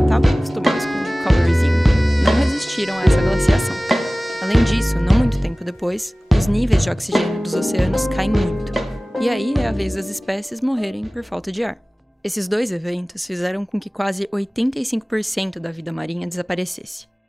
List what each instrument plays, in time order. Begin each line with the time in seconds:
Already playing: sub bass D2, upright piano D3 C#4 E4 F#4
0.23 kick, closed hi-hat
0.49 closed hi-hat
0.64 muted trumpet G#4, finger snap, cross-stick, closed hi-hat
1.05 muted trumpet A4, closed hi-hat
1.30 sub bass E2, kick, closed hi-hat
1.45 muted trumpet B4, closed hi-hat
1.85 sub bass D2, kick, closed hi-hat
2.11 closed hi-hat
2.25 finger snap, cross-stick, closed hi-hat
2.52 closed hi-hat
2.67 closed hi-hat
2.91 closed hi-hat
3.03 upright piano F#3 E4
3.07 sub bass F#1, muted trumpet A#4, upright piano A#4, kick, closed hi-hat
3.12 upright piano C5
3.47 kick, closed hi-hat
3.73 closed hi-hat
3.89 finger snap, cross-stick, closed hi-hat
4.13 closed hi-hat
4.29 closed hi-hat
4.55 sub bass G#1, kick, closed hi-hat
4.69 closed hi-hat
5.10 sub bass F#1, kick, closed hi-hat
5.35 closed hi-hat
6.31 sub bass F1, kick, closed hi-hat
6.57 closed hi-hat
6.71 kick, closed hi-hat
6.97 closed hi-hat
7.12 upright piano G#3 G#4, cross-stick, closed hi-hat
7.53 upright piano G#3 A#3 D#4 G4 A#4, closed hi-hat
7.79 sub bass G1, kick, closed hi-hat
7.93 upright piano C4 C5, closed hi-hat
8.18 closed hi-hat
8.33 sub bass F1, upright piano G#3 G#4, kick, closed hi-hat
8.59 closed hi-hat
8.73 cross-stick, closed hi-hat
9.15 upright piano C4 C5, closed hi-hat
9.40 closed hi-hat
9.55 sub bass C2, upright piano F#3 A#3 D4 D#4 D5, kick, closed hi-hat
9.82 closed hi-hat
9.96 closed hi-hat
10.22 closed hi-hat
10.38 closed hi-hat
10.77 upright piano D#4 D#5, closed hi-hat
11.03 sub bass D2, kick, closed hi-hat
11.18 sub bass B1, upright piano A3 C#4 D#4, closed hi-hat
11.59 sub bass A1, closed hi-hat
11.83 closed hi-hat
11.98 closed hi-hat
12.40 closed hi-hat
12.64 closed hi-hat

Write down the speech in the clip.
estavam acostumados com o calorzinho não resistiram a essa glaciação. Além disso, não muito tempo depois, os níveis de oxigênio dos oceanos caem muito, e aí é a vez das espécies morrerem por falta de ar. Esses dois eventos fizeram com que quase 85% da vida marinha desaparecesse.